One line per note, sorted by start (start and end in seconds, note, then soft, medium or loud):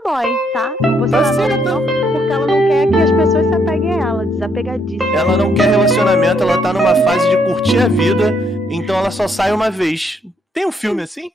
0.24 0.79 C5 medium
0.80 2.86 C3 soft
0.80 2.86 A3 soft
0.80 2.87 D4 soft
0.80 2.87 E4 soft
0.80 0.92 E5 medium
0.84 2.88 G4 medium
1.14 1.43 D5 medium
1.45 1.87 C5 medium
1.88 2.03 C5 medium
2.03 2.48 A4 medium
2.48 2.89 G4 medium
2.89 5.24 F2 medium
2.89 5.25 G3 soft
2.89 5.25 A3 soft
2.89 5.26 C4 medium
2.89 5.26 E4 medium
2.93 5.27 G4 medium
2.93 5.07 A4 medium
5.01 5.56 C5 medium
5.27 5.58 F2 soft
5.27 5.58 G3 soft
5.27 5.56 A3 soft
5.27 5.58 C4 soft
5.27 5.59 E4 soft
5.27 5.59 G4 medium
5.56 7.62 B2 medium
5.56 7.63 A3 medium
5.56 7.64 C#4 soft
5.56 7.64 D#4 soft
5.56 5.90 D#5 medium
5.61 5.66 F4 soft
5.67 7.68 F#4 medium
5.91 6.38 C#5 medium
6.38 6.48 B4 medium
6.49 6.57 C#5 medium
6.79 7.07 D#5 medium
7.09 7.64 C#5 medium
7.65 9.42 G2 medium
7.65 9.43 A3 medium
7.65 9.44 B3 medium
7.65 9.44 D4 medium
7.65 7.77 B4 medium
7.70 9.45 F4 medium
7.99 9.74 B4 medium
9.46 10.36 G2 medium
9.46 10.37 A3 soft
9.46 10.37 B3 soft
9.46 10.37 D4 medium
9.46 10.37 F4 medium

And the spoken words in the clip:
boy, tá? Não vou Tá citar nomes, certo. não, porque ela não quer que as pessoas se apeguem a ela, desapegadíssima. Ela não quer relacionamento, ela tá numa fase de curtir a vida, então ela só sai uma vez. Tem um filme assim?